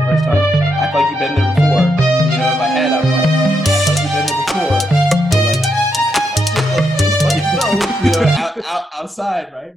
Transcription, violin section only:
Already playing: D#5
0.32 D5
0.64 F5
0.74 G5
0.95 A#5
1.16 G5
1.36 G5
1.58 F5
1.99 D#5
2.30 F5
2.41 G5
2.61 G#5
2.82 G5
3.03 D#5
3.66 D5
3.97 F5
4.07 G5
4.28 A#5
4.49 G5
4.70 G5
4.91 F5
5.32 D#5
5.64 G5
5.74 G#5
5.95 A#5
6.16 G#5
6.36 D#5
6.99 D5
7.30 F5
7.41 G5
7.61 A#5
7.83 G5
8.03 G5
8.24 F5

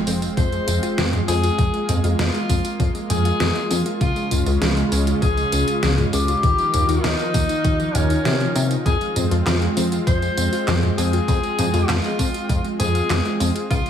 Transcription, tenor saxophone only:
0.37 C5
1.28 G#4
2.19 F4
3.10 G#4
4.01 F4
5.22 G#4
6.13 G4
7.04 D#4
7.95 C#4
8.86 G#4
10.07 C5
10.98 G#4
11.89 F4
12.80 G#4
13.71 F4

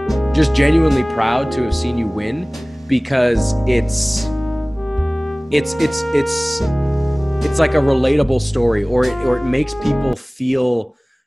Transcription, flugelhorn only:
Already playing: G4
0.14 G#4
4.23 D#4
4.77 G4
5.57 A#4
6.66 G#4
7.18 G4
9.07 F4
9.62 G#4

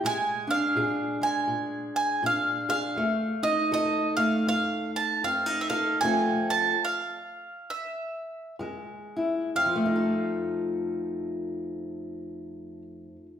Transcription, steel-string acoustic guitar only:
0.04 A#2 G#3
0.47 D4
0.76 A#2 G#4
1.21 G#3
1.48 A#2
2.23 A#2 D4
2.69 G#4
2.96 F2 A3
3.43 D#4
3.71 F2 A4
4.17 A3
4.47 F2
5.24 F2 C4
5.46 D#4
5.70 A4
6.02 F2 F3 A3 C4 A4
8.59 F#2 G#3
9.16 E4
9.55 F2
9.66 F3
9.76 A3
9.85 D#4
9.96 A4

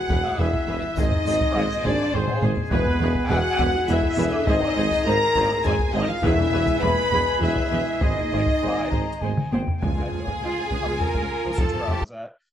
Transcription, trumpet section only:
Already playing: F#5
0.39 E5
0.98 D#5
1.85 D5
2.14 C5
2.71 B4
3.30 F#5
3.89 E5
4.47 D#5
5.06 A#5
5.65 G#5
5.94 D#5
6.09 F5
6.24 E5
6.82 B5
7.41 E5
8.01 D#5

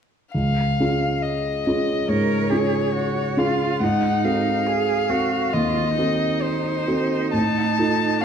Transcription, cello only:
2.08 A#4
2.49 G#4
2.94 F#4
3.38 F4
3.83 D#4
4.66 G#4
5.09 F#4
5.53 F4
5.98 D#4

